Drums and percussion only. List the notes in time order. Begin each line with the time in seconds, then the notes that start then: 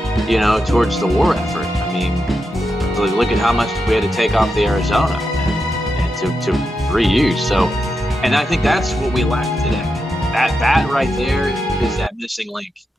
0.05 closed hi-hat
0.16 kick, snare, muted conga
0.30 closed hi-hat, high conga
0.42 open hi-hat, high conga, low conga
0.57 closed hi-hat
0.69 kick, closed hi-hat, muted conga, low conga
0.83 closed hi-hat
0.96 closed hi-hat, muted conga, high conga
1.10 snare, closed hi-hat
1.22 kick, snare, high conga
1.36 closed hi-hat
1.48 closed hi-hat, high conga, low conga
1.63 closed hi-hat
1.75 kick, closed hi-hat, muted conga
1.90 closed hi-hat
2.01 closed hi-hat, muted conga, high conga
2.16 closed hi-hat
2.28 kick, snare, muted conga
2.42 closed hi-hat, high conga
2.53 open hi-hat, high conga, low conga
2.68 closed hi-hat
2.80 kick, closed hi-hat, muted conga, low conga
2.94 closed hi-hat
3.06 closed hi-hat, muted conga, high conga
3.21 closed hi-hat
3.34 kick, snare, high conga
3.48 closed hi-hat
3.60 closed hi-hat, muted conga, high conga, low conga
3.75 closed hi-hat
3.87 kick, closed hi-hat, muted conga
4.02 closed hi-hat
4.13 closed hi-hat, muted conga, high conga
4.28 closed hi-hat
4.40 kick, snare
4.54 closed hi-hat, high conga
4.66 open hi-hat, muted conga, high conga, low conga
4.81 closed hi-hat
4.93 kick, closed hi-hat, muted conga, low conga
5.07 closed hi-hat
5.19 closed hi-hat, muted conga, high conga
5.33 snare, closed hi-hat
5.46 kick, snare, high conga
5.60 closed hi-hat
5.72 closed hi-hat, high conga, low conga
5.86 kick, closed hi-hat
5.99 kick, closed hi-hat
6.14 closed hi-hat
6.25 closed hi-hat, high conga
6.40 closed hi-hat
6.52 kick, snare
6.65 closed hi-hat, high conga
6.77 open hi-hat, muted conga, high conga, low conga
6.92 closed hi-hat
7.04 kick, closed hi-hat, low conga
7.18 closed hi-hat
7.31 closed hi-hat, high conga
7.44 closed hi-hat
7.57 kick, snare, high conga
7.72 closed hi-hat
7.83 closed hi-hat, high conga, low conga
7.97 closed hi-hat
8.10 kick, closed hi-hat, muted conga
8.25 closed hi-hat
8.36 closed hi-hat, high conga
8.51 closed hi-hat
8.63 kick, snare, muted conga
8.77 closed hi-hat, high conga
8.90 open hi-hat, muted conga, high conga, low conga
9.04 closed hi-hat
9.16 kick, closed hi-hat, muted conga, low conga
9.30 closed hi-hat
9.43 closed hi-hat, muted conga, high conga
9.57 closed hi-hat
9.69 kick, snare, muted conga, high conga
9.83 closed hi-hat
9.95 closed hi-hat, muted conga, high conga, low conga
10.10 closed hi-hat
10.22 kick, closed hi-hat, muted conga
10.37 closed hi-hat
10.48 closed hi-hat, muted conga, high conga
10.64 closed hi-hat
10.75 kick, snare
10.90 closed hi-hat, high conga
11.02 open hi-hat, muted conga, high conga, low conga
11.16 closed hi-hat
11.28 kick, closed hi-hat, low conga
11.43 closed hi-hat
11.55 closed hi-hat, high conga
11.70 snare, closed hi-hat
11.81 kick, snare, muted conga, high conga
11.96 closed hi-hat